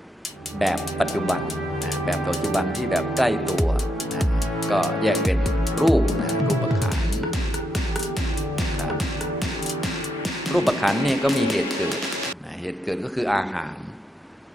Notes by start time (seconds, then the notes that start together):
0.25 E2 D3 E4 G4, closed hi-hat
0.46 closed hi-hat
0.67 closed hi-hat
0.78 A4, closed hi-hat
0.87 closed hi-hat
1.08 closed hi-hat
1.29 closed hi-hat
1.50 closed hi-hat
1.66 D5
1.82 closed hi-hat
1.92 closed hi-hat
2.13 closed hi-hat
2.33 closed hi-hat
2.44 closed hi-hat
2.54 closed hi-hat
2.75 closed hi-hat
2.96 closed hi-hat
3.17 closed hi-hat
3.48 closed hi-hat
3.58 A2 E3 C#4, kick, closed hi-hat
3.79 closed hi-hat
4.00 closed hi-hat
4.11 closed hi-hat
4.17 C#5
4.21 kick, closed hi-hat
4.42 closed hi-hat
4.63 closed hi-hat
4.83 closed hi-hat
5.15 closed hi-hat
5.25 kick, closed hi-hat
5.46 kick, closed hi-hat
5.67 closed hi-hat
5.78 closed hi-hat
5.87 kick, closed hi-hat
6.08 closed hi-hat, high tom, swell
6.19 high tom
6.29 closed hi-hat
6.40 mid tom
6.50 closed hi-hat, mid tom
6.71 mid tom
6.82 closed hi-hat, mid tom
6.92 E2 D3 G4, kick, snare, closed hi-hat, riser
7.12 closed hi-hat
7.23 cross-stick
7.33 kick, snare, closed hi-hat
7.54 cross-stick, closed hi-hat
7.75 kick, cross-stick, snare, closed hi-hat
7.96 cross-stick, closed hi-hat
7.99 closed hi-hat
8.03 closed hi-hat
8.16 D5, kick, snare, closed hi-hat
8.37 closed hi-hat
8.58 kick, snare, closed hi-hat
8.79 closed hi-hat
8.90 cross-stick
9.00 kick, snare, closed hi-hat
9.21 cross-stick, closed hi-hat
9.42 kick, snare, closed hi-hat
9.63 closed hi-hat
9.66 closed hi-hat
9.69 closed hi-hat
9.83 kick, snare, closed hi-hat
10.04 closed hi-hat
10.25 A2 E3 C#4, kick, snare, closed hi-hat
10.46 snare, closed hi-hat
10.62 C#5
10.67 kick, snare, closed hi-hat
10.88 snare, closed hi-hat
11.08 kick, snare, closed hi-hat
11.29 snare, closed hi-hat
11.33 closed hi-hat
11.36 closed hi-hat
11.50 kick, snare, closed hi-hat
11.71 snare, closed hi-hat
11.92 kick, snare, closed hi-hat
12.03 snare
12.13 snare, closed hi-hat
12.23 snare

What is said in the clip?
แบบปัจจุบันนะแบบปัจจุบันที่แบบใกล้ตัวนะก็แยกเป็นรูปนะรูปขันนะครับรูปขันนี่ก็มีเหตุเกิดเหตุเกิดก็คืออาหาร